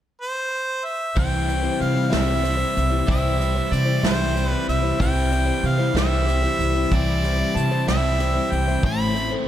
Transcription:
0.21 C5
0.85 E5
1.15 C2 C3 E3 G3 C4 E4 C5 G5, kick, closed hi-hat
1.46 G3 C4 E4 C5, closed hi-hat
1.63 G3 C4 E4 C5
1.80 C3 F5, closed hi-hat
1.95 G3 C4 E4 C5
2.09 C2 C3 E3 G3 C4 E4 C5, snare, closed hi-hat
2.13 C3 E3 E5
2.42 G3 C4 E4 C5, closed hi-hat
2.57 G3 C4 E4 C5
2.77 C2, closed hi-hat
2.90 G3 C4 E4 C5
3.06 C2 C3 E3 G3 C4 E4 C5, kick, closed hi-hat
3.10 E5
3.39 G3 C4 E4 C5, closed hi-hat
3.55 G3 C4 E4 C5
3.72 C3 D5, closed hi-hat
3.86 G3 C4 E4 C5
4.03 C2 C3 E3 G3 C4 E4 C5, snare, closed hi-hat
4.07 C3 C5
4.35 G3 C4 E4 C5, closed hi-hat
4.49 C4 E4 B4 C5
4.53 G3
4.68 C2 E5, closed hi-hat
4.82 G3 C4 E4 C5
4.99 C2 C3 E3 G3 C4 E4 C5 G5, kick, closed hi-hat
5.30 G3 C4 E4 C5, closed hi-hat
5.46 G3 C4 E4 C5
5.63 C3 F5, closed hi-hat
5.78 G3 C4 E4 C5
5.94 C2 C3 E3 G3 C4 E4 C5, snare, closed hi-hat
5.98 C3 E5
6.26 G3 C4 E4 C5, closed hi-hat
6.43 G3 C4 E4 C5
6.59 C2, closed hi-hat
6.75 G3 C4 E4 C5
6.91 C2 C3 E3 G3 C4 E4 C5 D5, kick, closed hi-hat
7.23 G3 C4 E4 C5, closed hi-hat
7.38 G3 C4 E4 C5
7.55 C3 A5, closed hi-hat
7.71 G3 C4 E4 C5
7.87 C2 C3 E3 G3 C4 E4 C5 E5, snare, closed hi-hat
8.19 G3 C4 E4 C5, closed hi-hat
8.34 G3 C4 E4 C5
8.52 C2 G5, closed hi-hat
8.68 G3 C4 E4 C5
8.83 A1 A2 E3 A3 C4 E4 C5 B5, kick, closed hi-hat
9.14 A3 C4 E4 C5, closed hi-hat
9.31 A3 C4 E4 C5

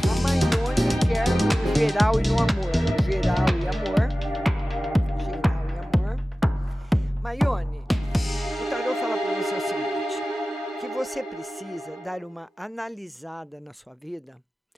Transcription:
0.03 F2 F3 G#3 C4 D#4 G4 G5, kick, closed hi-hat, crash, tambourine
0.17 closed hi-hat
0.28 open hi-hat, tambourine
0.41 D#2 F3 G#3 C4 D#4 G4, closed hi-hat, tambourine, high conga
0.52 kick, clap, closed hi-hat, tambourine
0.66 closed hi-hat
0.77 A#2 F3 G#3 C4 D#4 G4, open hi-hat, tambourine
0.90 closed hi-hat, tambourine, low conga
1.01 F2, kick, closed hi-hat, tambourine
1.15 closed hi-hat, tambourine
1.26 F2 F3 G#3 C4 D#4 G4, open hi-hat, tambourine
1.39 G#2, closed hi-hat, tambourine
1.51 kick, clap, closed hi-hat, tambourine, high conga
1.64 F3 G#3 C4 D#4 G#4, tambourine
1.75 D3, open hi-hat, tambourine
1.89 closed hi-hat, tambourine
2.00 D4 A#4 E5, muted fingered electric bass stroke, kick, closed hi-hat, tambourine
2.14 C2, closed hi-hat
2.24 open hi-hat, tambourine
2.38 A#1, closed hi-hat, tambourine, high conga
2.49 kick, clap, closed hi-hat
2.63 closed hi-hat
2.74 E2, open hi-hat, tambourine
2.87 closed hi-hat, tambourine, low conga
2.98 C2, kick, closed hi-hat, tambourine
3.12 closed hi-hat, tambourine
3.23 A#1, open hi-hat, tambourine
3.37 C2, closed hi-hat, tambourine
3.47 kick, clap, closed hi-hat, tambourine, high conga
3.60 closed hi-hat, tambourine
3.72 open hi-hat, tambourine
3.86 closed hi-hat, tambourine
3.97 D#3 G4 F5, kick, closed hi-hat
4.10 closed hi-hat
4.21 open hi-hat
4.35 closed hi-hat
4.46 kick, clap, closed hi-hat
4.59 closed hi-hat
4.71 open hi-hat
4.84 closed hi-hat
4.95 kick, closed hi-hat
5.09 closed hi-hat
5.20 open hi-hat
5.33 closed hi-hat
5.44 kick, clap, closed hi-hat
5.69 open hi-hat
5.83 closed hi-hat
5.93 kick, closed hi-hat
6.07 closed hi-hat
6.18 open hi-hat
6.32 closed hi-hat
6.43 kick, clap
6.56 closed hi-hat
6.67 open hi-hat
6.81 closed hi-hat
6.92 kick
7.05 closed hi-hat
7.16 open hi-hat
7.30 closed hi-hat
7.41 kick, clap
7.55 closed hi-hat
7.66 open hi-hat
7.79 closed hi-hat
7.90 D#4 G4 G#4 F5, kick, snare
8.15 kick, crash

